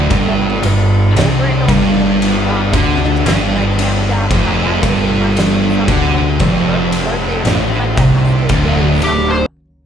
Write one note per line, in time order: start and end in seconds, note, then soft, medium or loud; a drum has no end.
0.00 8.46 G3 medium
0.00 4.26 D4 medium
0.10 0.60 G1 loud
0.10 0.61 G2 loud
0.10 8.45 A4 medium
0.10 kick loud
0.10 ride medium
0.63 1.13 G1 medium
0.63 1.05 G2 medium
0.63 ride medium
1.17 1.65 C2 medium
1.17 1.67 C3 loud
1.17 snare loud
1.17 ride loud
1.68 2.69 G1 loud
1.68 2.72 G2 loud
1.68 kick loud
1.68 ride medium
2.22 ride loud
2.72 3.22 D2 loud
2.72 3.23 D3 loud
2.72 kick loud
2.72 ride medium
3.24 4.27 G1 loud
3.24 4.28 G2 loud
3.24 ride loud
3.28 snare loud
3.79 ride medium
4.28 4.79 F1 loud
4.28 4.81 F2 loud
4.28 8.45 C4 medium
4.28 kick loud
4.28 ride loud
4.81 5.84 G1 medium
4.81 5.85 G2 loud
4.81 kick loud
4.81 ride medium
5.37 snare loud
5.37 ride loud
5.87 6.37 D2 loud
5.87 6.38 D3 loud
5.87 kick loud
5.87 ride medium
6.39 7.41 F1 loud
6.39 7.43 F2 loud
6.39 kick loud
6.39 ride medium
6.92 ride medium
7.44 7.94 A1 medium
7.44 7.95 A2 loud
7.44 snare loud
7.44 ride medium
7.96 8.46 C2 loud
7.96 8.48 C3 loud
7.96 kick loud
7.96 ride medium
8.48 8.99 D1 loud
8.48 9.00 D2 loud
8.48 9.46 A3 medium
8.48 kick loud
8.48 ride medium
8.52 9.02 D2 loud
8.52 9.46 D3 medium
8.52 9.46 D4 medium
9.02 9.46 D1 medium
9.02 9.44 D2 medium
9.02 9.29 G4 medium
9.02 ride medium
9.30 9.46 C5 medium